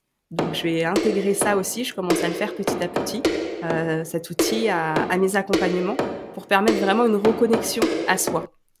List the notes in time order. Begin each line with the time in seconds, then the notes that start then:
0.39 kick
0.96 snare
1.41 kick
2.10 snare
2.67 kick
2.96 kick
3.25 snare
3.70 kick
4.39 snare
4.96 kick
5.53 snare
5.99 kick
6.68 snare
7.25 kick
7.53 kick
7.82 snare
8.27 kick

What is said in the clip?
Donc, je vais intégrer ça aussi. Je commence à le faire petit à petit, euh, cet outil à, mes accompagnements, pour permettre vraiment une reconnexion à soi.